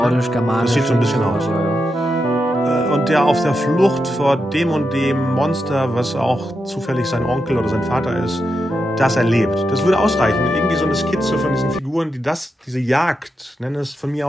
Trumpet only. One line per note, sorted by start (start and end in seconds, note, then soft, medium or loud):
0.00 0.10 D5 medium
0.12 1.31 B4 medium
1.33 1.42 C#5 medium
1.41 1.49 B4 medium
1.47 1.93 C#5 medium
1.94 2.56 B4 medium
2.54 3.15 E5 medium
3.15 4.08 C5 medium
4.38 6.52 D5 medium
6.86 7.43 C5 medium
7.47 8.07 B4 medium
8.09 8.72 A4 medium
8.70 9.31 C5 medium
9.31 11.10 D5 loud
11.14 11.73 C5 medium
11.74 11.79 D5 medium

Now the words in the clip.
Nordisch, germanisch. Das sieht so ein bisschen aus. Ja, ja. Äh, und der auf der Flucht vor dem und dem Monster, was auch zufällig sein Onkel oder sein Vater ist, das erlebt. Das würde ausreichen. Irgendwie so eine Skizze von diesen Figuren, die das, diese Jagd, nenne es von mir